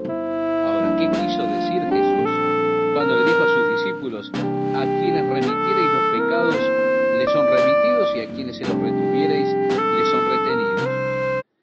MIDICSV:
0, 0, Header, 1, 5, 480
1, 0, Start_track
1, 0, Tempo, 1071429
1, 29, Time_signature, 4, 2, 24, 8
1, 5119, End_track
2, 0, Start_track
2, 0, Title_t, "Alto saxophone"
2, 0, Program_c, 0, 65
2, 41, Note_on_c, 0, 64, 75
2, 531, Note_on_c, 0, 65, 70
2, 538, Note_off_c, 0, 64, 0
2, 848, Note_off_c, 0, 65, 0
2, 856, Note_on_c, 0, 67, 78
2, 1010, Note_on_c, 0, 69, 70
2, 1017, Note_off_c, 0, 67, 0
2, 1327, Note_off_c, 0, 69, 0
2, 1343, Note_on_c, 0, 70, 98
2, 1792, Note_off_c, 0, 70, 0
2, 1986, Note_on_c, 0, 67, 69
2, 2455, Note_on_c, 0, 69, 80
2, 2461, Note_off_c, 0, 67, 0
2, 2775, Note_on_c, 0, 70, 76
2, 2781, Note_off_c, 0, 69, 0
2, 2928, Note_on_c, 0, 72, 69
2, 2935, Note_off_c, 0, 70, 0
2, 3246, Note_off_c, 0, 72, 0
2, 3256, Note_on_c, 0, 74, 102
2, 3709, Note_off_c, 0, 74, 0
2, 3886, Note_on_c, 0, 67, 68
2, 4383, Note_on_c, 0, 69, 77
2, 4389, Note_off_c, 0, 67, 0
2, 4700, Note_on_c, 0, 70, 77
2, 4707, Note_off_c, 0, 69, 0
2, 4863, Note_on_c, 0, 72, 75
2, 4870, Note_off_c, 0, 70, 0
2, 5119, Note_off_c, 0, 72, 0
2, 5119, End_track
3, 0, Start_track
3, 0, Title_t, "Tine electric piano"
3, 0, Program_c, 1, 4
3, 0, Control_c, 1, 64, 127
3, 0, Note_on_c, 1, 72, 47
3, 34, Control_c, 1, 64, 0
3, 105, Control_c, 1, 64, 127
3, 126, Note_off_c, 1, 72, 0
3, 355, Note_on_c, 1, 53, 46
3, 360, Note_on_c, 1, 55, 47
3, 370, Note_on_c, 1, 58, 44
3, 380, Note_on_c, 1, 62, 55
3, 834, Note_on_c, 1, 60, 43
3, 843, Note_off_c, 1, 62, 0
3, 848, Note_on_c, 1, 62, 49
3, 1944, Note_off_c, 1, 55, 0
3, 1947, Note_off_c, 1, 53, 0
3, 1947, Note_off_c, 1, 58, 0
3, 1948, Note_off_c, 1, 62, 0
3, 1950, Note_on_c, 1, 52, 48
3, 1950, Note_on_c, 1, 55, 42
3, 1951, Note_off_c, 1, 60, 0
3, 1953, Note_on_c, 1, 58, 43
3, 1953, Note_on_c, 1, 62, 49
3, 1954, Control_c, 1, 64, 0
3, 2037, Control_c, 1, 64, 127
3, 2744, Note_off_c, 1, 58, 0
3, 2750, Note_on_c, 1, 58, 42
3, 2761, Note_on_c, 1, 60, 37
3, 2766, Note_on_c, 1, 64, 47
3, 3865, Note_off_c, 1, 58, 0
3, 3869, Note_off_c, 1, 55, 0
3, 3870, Note_off_c, 1, 52, 0
3, 3871, Note_off_c, 1, 60, 0
3, 3871, Note_off_c, 1, 62, 0
3, 3874, Note_off_c, 1, 64, 0
3, 3875, Control_c, 1, 64, 0
3, 3883, Note_on_c, 1, 55, 51
3, 3885, Note_on_c, 1, 53, 45
3, 3886, Note_on_c, 1, 60, 45
3, 3892, Note_on_c, 1, 62, 55
3, 3952, Control_c, 1, 64, 127
3, 5119, Note_off_c, 1, 53, 0
3, 5119, Note_off_c, 1, 55, 0
3, 5119, Note_off_c, 1, 60, 0
3, 5119, Note_off_c, 1, 62, 0
3, 5119, End_track
4, 0, Start_track
4, 0, Title_t, "Upright bass"
4, 0, Program_c, 2, 32
4, 21, Note_on_c, 2, 31, 78
4, 487, Note_off_c, 2, 31, 0
4, 500, Note_on_c, 2, 38, 69
4, 966, Note_off_c, 2, 38, 0
4, 980, Note_on_c, 2, 34, 75
4, 1926, Note_off_c, 2, 34, 0
4, 1942, Note_on_c, 2, 36, 79
4, 2887, Note_off_c, 2, 36, 0
4, 2903, Note_on_c, 2, 31, 73
4, 3696, Note_off_c, 2, 31, 0
4, 3714, Note_on_c, 2, 30, 63
4, 3857, Note_off_c, 2, 30, 0
4, 3869, Note_on_c, 2, 29, 74
4, 4331, Note_off_c, 2, 29, 0
4, 4348, Note_on_c, 2, 28, 66
4, 4811, Note_off_c, 2, 28, 0
4, 4824, Note_on_c, 2, 36, 76
4, 5119, Note_off_c, 2, 36, 0
4, 5119, End_track
5, 0, Start_track
5, 0, Title_t, "Drums"
5, 23, Note_on_c, 9, 25, 42
5, 507, Note_off_c, 9, 25, 0
5, 507, Note_on_c, 9, 25, 30
5, 507, Note_on_c, 9, 38, 46
5, 507, Note_on_c, 9, 44, 56
5, 551, Note_off_c, 9, 38, 0
5, 551, Note_off_c, 9, 44, 0
5, 983, Note_off_c, 9, 25, 0
5, 983, Note_on_c, 9, 25, 35
5, 1462, Note_off_c, 9, 25, 0
5, 1462, Note_on_c, 9, 25, 32
5, 1462, Note_on_c, 9, 38, 47
5, 1462, Note_on_c, 9, 44, 45
5, 1507, Note_off_c, 9, 38, 0
5, 1507, Note_off_c, 9, 44, 0
5, 1944, Note_off_c, 9, 25, 0
5, 1944, Note_on_c, 9, 25, 40
5, 1944, Note_on_c, 9, 38, 29
5, 1988, Note_off_c, 9, 38, 0
5, 2425, Note_off_c, 9, 25, 0
5, 2425, Note_on_c, 9, 25, 30
5, 2425, Note_on_c, 9, 38, 46
5, 2425, Note_on_c, 9, 44, 49
5, 2470, Note_off_c, 9, 38, 0
5, 2470, Note_off_c, 9, 44, 0
5, 2913, Note_off_c, 9, 25, 0
5, 2913, Note_on_c, 9, 25, 35
5, 2913, Note_on_c, 9, 38, 31
5, 2958, Note_off_c, 9, 38, 0
5, 3390, Note_off_c, 9, 25, 0
5, 3390, Note_on_c, 9, 25, 33
5, 3390, Note_on_c, 9, 38, 46
5, 3390, Note_on_c, 9, 44, 55
5, 3435, Note_off_c, 9, 38, 0
5, 3435, Note_off_c, 9, 44, 0
5, 3867, Note_off_c, 9, 25, 0
5, 3867, Note_on_c, 9, 25, 36
5, 3867, Note_on_c, 9, 38, 31
5, 3912, Note_off_c, 9, 38, 0
5, 4344, Note_off_c, 9, 25, 0
5, 4344, Note_on_c, 9, 25, 35
5, 4344, Note_on_c, 9, 38, 45
5, 4344, Note_on_c, 9, 44, 49
5, 4388, Note_off_c, 9, 38, 0
5, 4388, Note_off_c, 9, 44, 0
5, 4826, Note_off_c, 9, 25, 0
5, 4826, Note_on_c, 9, 25, 36
5, 4826, Note_on_c, 9, 38, 31
5, 4871, Note_off_c, 9, 38, 0
5, 5119, Note_off_c, 9, 25, 0
5, 5119, End_track
0, 0, End_of_file